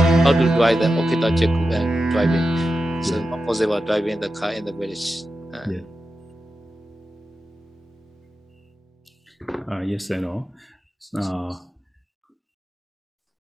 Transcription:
0.00 1.27 E2 medium
0.00 1.74 B2 medium
0.00 0.34 E3 medium
0.00 3.11 E3 medium
0.34 0.82 E3 medium
0.82 2.22 E3 medium
1.27 8.42 E2 medium
1.74 8.89 B2 medium
2.22 9.37 E3 medium

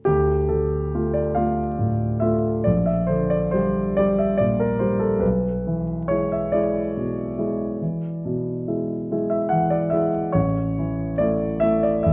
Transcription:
0.05 2.62 D2 soft
0.05 0.51 G4 medium
0.49 1.20 D3 soft
0.49 1.15 A4 soft
0.95 1.33 A3 soft
0.95 1.33 F4 soft
1.14 1.36 D5 medium
1.35 1.76 A3 soft
1.35 1.76 F4 soft
1.35 2.22 F5 medium
1.79 2.48 A2 soft
2.20 2.62 A3 soft
2.20 2.62 F4 soft
2.20 2.65 E5 medium
2.64 5.20 A#1 soft
2.64 2.87 D5 medium
2.86 3.09 E5 medium
3.07 3.80 D3 soft
3.07 3.31 C5 medium
3.30 3.54 D5 medium
3.51 3.94 G3 soft
3.51 3.94 G4 soft
3.51 3.97 C5 medium
3.97 4.36 G3 soft
3.97 4.37 G4 soft
3.97 4.19 D5 medium
4.18 4.40 E5 medium
4.37 5.06 A#2 soft
4.37 4.60 D5 medium
4.60 4.81 A#4 soft
4.79 5.19 G3 soft
4.79 5.19 G4 soft
4.79 5.01 C5 medium
5.00 5.22 A4 medium
5.19 7.75 B1 soft
5.19 6.10 B4 medium
5.67 6.37 E3 soft
6.08 6.50 G#3 soft
6.08 6.50 E4 soft
6.08 6.31 C#5 medium
6.32 6.54 E5 medium
6.52 6.92 G#3 soft
6.52 6.92 E4 soft
6.52 9.30 D5 medium
6.97 7.64 B2 soft
7.39 7.78 G#3 soft
7.39 7.77 E4 soft
7.82 8.51 E3 soft
8.25 8.94 B2 soft
8.68 9.06 G#3 soft
8.68 9.06 E4 soft
9.11 9.48 G#3 soft
9.11 9.49 E4 soft
9.30 9.51 E5 soft
9.49 10.18 E3 soft
9.49 9.71 F#5 medium
9.70 9.92 D5 medium
9.90 10.31 G#3 soft
9.90 10.31 E4 soft
9.90 10.33 E5 medium
10.32 12.13 A1 soft
10.32 11.19 C#5 medium
10.78 11.46 E3 soft
11.18 11.58 A3 soft
11.18 11.59 E4 soft
11.18 11.61 D5 medium
11.60 12.01 A3 soft
11.60 12.01 E4 soft
11.60 11.82 E5 medium
11.83 12.05 D5 medium
12.03 12.13 E2 soft
12.03 12.13 E5 medium

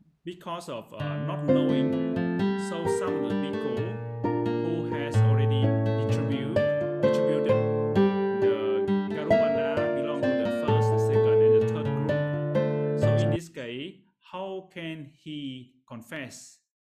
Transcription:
1.00 1.92 D3 medium
1.48 2.40 C4 medium
1.48 2.37 F4 soft
1.48 2.37 C5 medium
1.69 2.36 A3 soft
1.92 2.16 E3 medium
2.16 2.39 F3 medium
2.39 3.29 G3 medium
2.85 3.73 G4 medium
2.85 3.74 A#4 medium
3.07 3.73 D4 medium
3.30 3.53 G3 medium
3.53 3.76 A3 medium
3.77 5.12 A#2 medium
4.24 5.12 D4 soft
4.24 5.13 F4 medium
4.24 4.90 A#4 medium
4.46 5.12 A#3 soft
4.92 5.12 A#4 soft
5.14 6.08 A2 medium
5.62 6.54 C#4 soft
5.62 6.57 E4 soft
5.62 6.55 C#5 medium
5.86 6.54 A3 soft
6.09 6.31 A#2 medium
6.32 6.56 C#3 medium
6.56 7.95 D3 medium
6.56 7.03 D5 loud
6.81 7.93 F4 soft
7.03 7.92 A3 medium
7.03 7.48 C5 medium
7.49 7.95 A2 medium
7.49 7.95 C5 medium
7.95 8.86 G3 medium
7.95 8.41 G4 medium
8.42 9.29 D4 medium
8.42 9.32 G4 medium
8.88 9.09 G3 medium
9.10 9.31 A3 medium
9.30 10.23 A#3 medium
9.30 9.76 E5 loud
9.55 10.66 A#4 soft
9.77 10.66 F4 medium
9.77 10.21 D5 medium
10.23 10.45 C4 medium
10.23 10.68 D5 medium
10.45 10.68 A#3 medium
10.68 11.61 A2 medium
10.68 11.14 A4 medium
10.92 12.09 E4 soft
11.13 12.06 A3 medium
11.13 12.09 A4 medium
11.61 11.85 A#2 medium
11.85 12.09 C#3 medium
12.09 13.36 D3 medium
12.09 12.55 D5 medium
12.33 13.25 F4 soft
12.55 13.36 A3 medium
12.55 13.02 C5 medium
13.02 13.36 A2 medium
13.02 13.36 D5 medium
13.26 13.36 F4 soft

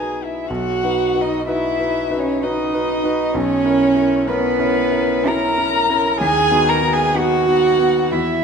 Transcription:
0.00 0.52 D#4 soft
0.00 0.51 F#4 soft
0.00 0.23 G#4 medium
0.00 0.52 B4 soft
0.00 0.25 G#5 soft
0.24 0.49 E4 medium
0.24 0.50 E5 medium
0.47 0.81 B1 medium
0.47 1.23 F#4 medium
0.47 1.22 F#5 medium
0.84 1.12 D#4 soft
0.84 1.12 F#4 soft
0.84 1.13 B4 soft
1.15 1.44 D#4 soft
1.15 1.44 F#4 soft
1.15 1.44 B4 soft
1.21 1.46 D#4 medium
1.21 1.46 D#5 medium
1.47 1.76 D#4 soft
1.47 2.17 E4 medium
1.47 1.76 F#4 soft
1.47 1.77 B4 soft
1.47 2.21 E5 medium
1.79 2.08 D#4 soft
1.79 2.08 F#4 soft
1.79 2.08 B4 medium
2.10 2.39 D#4 soft
2.10 2.39 F#4 soft
2.10 2.40 B4 medium
2.18 2.44 C#4 medium
2.18 2.45 C#5 medium
2.42 2.71 D#4 soft
2.42 3.37 D#4 medium
2.42 2.71 F#4 soft
2.42 2.71 B4 medium
2.42 3.35 D#5 medium
2.74 3.02 D#4 soft
2.74 3.02 F#4 soft
2.74 3.02 B4 medium
3.04 3.32 D#4 medium
3.04 3.33 F#4 soft
3.04 3.33 B4 medium
3.34 3.65 B1 medium
3.34 4.30 C#4 loud
3.34 4.30 C#5 medium
3.65 3.93 C#4 soft
3.65 3.93 E4 medium
3.65 3.94 A#4 medium
3.96 4.24 C#4 soft
3.96 4.25 E4 soft
3.96 4.25 A#4 medium
4.28 5.29 B3 loud
4.28 4.57 C#4 medium
4.28 4.57 E4 medium
4.28 4.57 A#4 medium
4.28 5.28 B4 medium
4.59 4.90 C#4 medium
4.59 4.90 E4 medium
4.59 4.91 A#4 medium
4.92 5.23 C#4 medium
4.92 5.23 E4 medium
4.92 5.24 A#4 medium
5.25 5.55 C#4 medium
5.25 5.56 E4 medium
5.25 5.56 A#4 medium
5.25 6.20 A#4 loud
5.25 6.20 A#5 loud
5.58 5.87 C#4 medium
5.58 5.87 E4 soft
5.58 5.87 A#4 medium
5.90 6.18 C#4 medium
5.90 6.18 E4 medium
5.90 6.19 A#4 medium
6.21 6.52 D#2 medium
6.21 6.71 G#4 loud
6.21 6.70 G#5 loud
6.51 6.80 B3 medium
6.51 6.81 D#4 medium
6.51 6.81 F#4 medium
6.69 6.95 A#4 loud
6.69 6.95 A#5 medium
6.82 7.12 B3 soft
6.82 7.12 D#4 soft
6.82 7.13 F#4 soft
6.93 7.19 G#4 loud
6.93 7.16 G#5 medium
7.14 7.44 B3 soft
7.14 7.44 D#4 medium
7.14 7.45 F#4 medium
7.14 8.14 F#4 loud
7.14 8.12 F#5 medium
7.47 7.77 B3 soft
7.47 7.77 D#4 soft
7.47 7.77 F#4 soft
7.79 8.09 B3 soft
7.79 8.09 D#4 soft
7.79 8.09 F#4 soft
8.11 8.44 E2 medium
8.11 8.44 E4 medium
8.11 8.44 E5 medium

